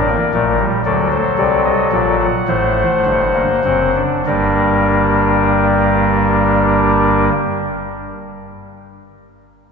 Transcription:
0.00 0.16 A1 medium
0.00 0.16 A2 medium
0.00 0.65 A#4 medium
0.00 0.45 D5 medium
0.10 0.31 A#3 medium
0.34 0.66 A#1 medium
0.34 0.66 A#2 medium
0.34 0.56 A3 medium
0.59 0.81 G3 medium
0.85 1.18 D2 medium
0.85 1.18 D3 medium
0.85 2.25 F#3 medium
0.85 2.25 A4 medium
0.85 1.08 D5 medium
1.12 1.34 C5 medium
1.38 1.72 C2 medium
1.38 1.72 C3 medium
1.38 1.61 D5 medium
1.65 1.88 D#5 medium
1.92 2.27 A#1 medium
1.92 2.27 A#2 medium
1.92 2.16 D5 medium
2.20 3.97 F#5 medium
2.48 2.84 A1 medium
2.48 2.84 A2 medium
2.48 3.23 A3 medium
2.48 4.01 C5 medium
3.06 3.43 G1 medium
3.06 3.43 G2 medium
3.35 3.61 A#3 medium
3.65 4.03 F#1 medium
3.65 4.03 F#2 medium
3.65 3.91 C4 medium
3.96 4.22 D4 medium
4.26 7.30 G1 medium
4.26 7.30 G2 medium
4.26 7.32 G3 medium
4.26 7.32 A#3 medium
4.26 7.29 D4 medium
4.26 7.29 A#4 medium
4.26 7.29 D5 medium

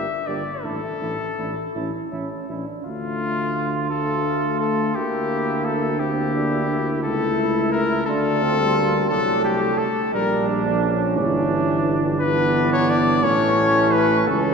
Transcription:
0.00 0.28 E5 loud
0.27 0.44 G1 medium
0.27 0.43 A#3 medium
0.27 0.44 D4 medium
0.27 0.44 G4 medium
0.27 0.65 D5 medium
0.63 0.80 A1 medium
0.63 0.79 A3 medium
0.63 0.81 D4 medium
0.63 0.81 E4 medium
0.63 2.48 A4 loud
1.00 1.17 A1 medium
1.00 1.16 A3 medium
1.00 1.17 D4 medium
1.00 1.18 E4 medium
1.38 1.54 A1 medium
1.38 1.54 A3 soft
1.38 1.54 D4 medium
1.38 1.54 E4 medium
1.75 1.91 A1 medium
1.75 1.91 C#4 medium
1.75 2.09 E4 medium
1.75 1.91 E4 medium
2.12 2.28 A1 medium
2.12 2.48 C#4 medium
2.12 2.28 C#4 medium
2.12 2.28 E4 medium
2.49 2.65 A1 medium
2.49 2.65 C#4 medium
2.49 2.84 D4 medium
2.49 2.66 E4 soft
2.85 4.91 D2 medium
2.85 3.86 A3 medium
2.85 3.86 F4 loud
2.85 3.86 F4 medium
3.90 4.91 A3 medium
3.90 4.97 A3 medium
3.90 4.93 F4 medium
3.90 4.58 A4 loud
4.60 4.97 A4 loud
4.95 7.06 D2 medium
4.95 6.00 A#3 medium
4.95 6.01 A#3 medium
4.95 5.98 E4 medium
4.95 5.67 G4 loud
5.65 6.01 A4 loud
5.99 7.02 A#3 medium
5.99 6.34 C4 medium
5.99 7.01 E4 medium
5.99 7.03 G4 loud
6.35 6.68 D4 medium
6.69 8.05 E4 medium
7.03 8.09 C#2 medium
7.03 8.05 A3 medium
7.03 8.09 E4 medium
7.03 7.71 A4 loud
7.72 8.06 A#4 loud
8.07 9.10 D2 medium
8.07 8.61 A3 medium
8.07 8.44 D4 medium
8.07 9.10 F4 medium
8.07 9.08 A4 loud
8.42 8.78 C4 medium
8.59 9.12 G3 medium
8.76 9.13 A#3 medium
9.09 9.85 C2 medium
9.09 9.86 F#3 medium
9.09 10.16 A3 loud
9.09 9.85 D4 medium
9.09 9.44 A4 loud
9.44 9.80 G4 loud
9.78 10.13 A4 loud
10.13 11.18 A#1 loud
10.13 10.62 G3 medium
10.13 10.50 G3 medium
10.13 11.13 D4 loud
10.13 10.47 A#4 loud
10.48 10.83 D4 loud
10.66 11.19 F3 medium
10.83 11.91 C#4 loud
11.16 13.25 G1 loud
11.16 12.20 E3 loud
11.16 12.18 D4 loud
12.20 13.22 E3 medium
12.20 13.26 B3 loud
12.20 13.25 D4 loud
12.20 12.68 B4 loud
12.73 12.92 C#5 loud
12.90 13.25 D5 loud
13.23 14.27 A1 loud
13.23 14.25 E3 loud
13.23 14.29 A3 loud
13.23 14.27 C#4 loud
13.23 13.94 C#5 loud
13.93 14.27 B4 loud
14.27 14.53 C#2 loud
14.27 14.53 E3 medium
14.27 14.53 C#4 loud
14.27 14.53 C#4 medium
14.27 14.53 A4 loud

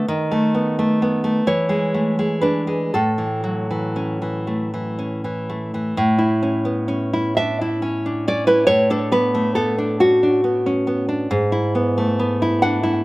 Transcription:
0.08 1.41 D#3 medium
0.31 0.78 A3 medium
0.54 1.01 B3 soft
0.79 1.23 A3 soft
1.02 1.46 B3 medium
1.24 1.46 A3 soft
1.47 2.90 E3 medium
1.47 2.39 C#5 medium
1.69 2.18 G#3 soft
1.94 2.94 A3 soft
2.19 2.66 G#3 soft
2.41 2.93 D4 soft
2.41 2.91 B4 medium
2.67 2.93 G#3 soft
2.94 5.92 A2 medium
2.94 4.42 A4 medium
3.18 3.69 E3 soft
3.44 4.96 F#3 soft
3.71 4.20 E3 soft
3.96 4.97 C#4 soft
4.22 4.72 E3 soft
4.47 5.48 A3 soft
4.74 5.23 E3 soft
4.99 5.97 C#4 soft
5.24 5.73 E3 soft
5.49 5.96 A3 soft
5.74 5.96 E3 soft
5.97 8.65 A2 medium
6.18 7.12 E4 medium
6.43 6.87 C#4 medium
6.65 8.03 B3 soft
6.88 7.81 C#4 medium
7.13 7.36 E4 medium
7.37 7.82 D4 soft
7.37 7.61 E5 medium
7.61 8.28 E4 medium
7.82 8.26 C#4 medium
8.06 8.70 D4 soft
8.28 8.70 C#4 medium
8.28 8.47 D5 medium
8.47 8.66 E4 medium
8.47 8.69 B4 medium
8.67 11.26 A2 medium
8.67 8.89 C#5 loud
8.90 9.77 D4 medium
8.90 9.11 A4 medium
9.12 9.55 B3 medium
9.12 9.54 B4 medium
9.35 10.65 A3 medium
9.55 9.78 B3 medium
9.55 9.97 A4 medium
9.78 10.22 D4 medium
10.00 10.65 C#4 soft
10.00 11.27 F#4 medium
10.23 10.44 D4 soft
10.44 10.86 B3 medium
10.66 11.31 C#4 medium
10.87 11.08 B3 medium
11.09 11.30 D4 medium
11.31 13.04 G#2 medium
11.52 12.41 E4 medium
11.75 12.18 B3 soft
11.98 13.04 A3 medium
12.19 13.04 B3 medium
12.42 12.82 E4 medium
12.62 13.04 D4 soft
12.62 13.04 F#5 medium
12.83 13.04 E4 medium

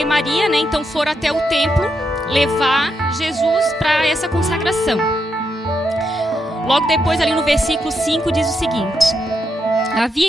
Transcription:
0.00 1.69 A2 medium
0.00 0.61 A3 medium
0.00 0.23 B4 medium
0.00 0.48 D5 medium
0.07 2.25 E3 medium
0.24 0.31 B4 soft
0.28 0.64 A4 medium
0.28 tabla na medium
0.47 0.78 A4 soft
0.61 1.16 A3 medium
0.96 tabla te medium
1.13 2.77 A3 medium
1.13 tabla te medium
1.31 1.66 E5 loud
1.31 tabla ke medium
1.47 1.83 E5 medium
1.47 tabla te medium
1.64 1.92 D5 loud
1.64 tabla na medium
1.64 tabla ge medium
1.69 3.86 A2 medium
1.82 2.52 D5 medium
1.92 2.01 D5 medium
2.00 2.32 B4 medium
2.25 4.33 E3 medium
2.32 2.64 A4 medium
2.32 tabla tin medium
2.32 tabla ge medium
2.49 2.81 A4 soft
2.65 tabla na medium
2.77 3.34 A3 medium
2.82 tabla ke medium
2.99 tabla na medium
2.99 tabla ge medium
3.28 3.37 F#5 medium
3.33 4.86 A3 medium
3.33 3.61 E5 loud
3.33 tabla te medium
3.51 3.85 E5 medium
3.61 3.69 E5 medium
3.66 4.03 D5 medium
3.66 tabla te medium
3.83 5.94 A2 medium
3.83 4.46 D5 medium
3.83 tabla te medium
3.99 4.33 B4 medium
3.99 tabla ke medium
4.16 tabla te medium
4.32 6.47 E3 medium
4.32 4.64 F#4 loud
4.32 tabla tin loud
4.32 tabla ge loud
4.64 5.30 A4 loud
4.86 5.39 A3 medium
4.99 tabla na medium
5.33 tabla na medium
5.39 7.00 A3 medium
5.65 5.86 D5 medium
5.65 tabla tin medium
5.65 tabla ge medium
5.84 6.02 E5 medium
5.95 8.07 A2 medium
5.95 tabla na medium
6.01 6.19 F#5 medium
6.18 6.35 E5 loud
6.32 6.53 D5 medium
6.32 tabla te medium
6.48 8.60 E3 medium
6.48 6.70 F#5 loud
6.48 tabla te medium
6.64 tabla ke medium
6.68 6.86 B5 loud
6.81 7.00 A5 loud
6.81 tabla te medium
6.97 7.53 A3 medium
6.97 tabla tin medium
6.97 tabla ge medium
7.03 7.19 F#5 loud
7.17 7.36 E5 loud
7.31 7.52 D5 medium
7.31 tabla na medium
7.51 9.13 A3 medium
7.51 7.69 E5 medium
7.63 tabla te medium
7.67 7.75 F#5 loud
7.73 7.78 E5 medium
7.73 7.98 F#5 loud
7.80 tabla te medium
7.96 8.16 E5 medium
7.96 tabla ke medium
8.08 9.99 A2 medium
8.13 8.32 D5 medium
8.13 tabla te medium
8.29 8.48 E5 loud
8.29 tabla tin medium
8.29 tabla ge medium
8.46 8.65 F#5 medium
8.60 9.99 E3 medium
8.60 8.81 E5 medium
8.60 tabla na medium
8.78 8.97 D5 medium
8.78 tabla ke medium
8.94 9.14 E5 medium
8.94 tabla te medium
9.10 9.65 A3 medium
9.10 9.28 F#5 loud
9.10 tabla te medium
9.27 9.44 E5 medium
9.27 tabla ke medium
9.43 9.60 D5 medium
9.43 tabla te medium
9.59 9.80 E5 loud
9.59 tabla tin medium
9.65 9.99 A3 medium
9.77 9.99 E5 medium
9.77 9.97 F#5 medium
9.92 9.99 E5 medium
9.92 tabla na medium

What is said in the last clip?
e Maria, né, então foram até o templo levar Jesus para essa consagração. Logo depois, ali no versículo 5, diz o seguinte: Havia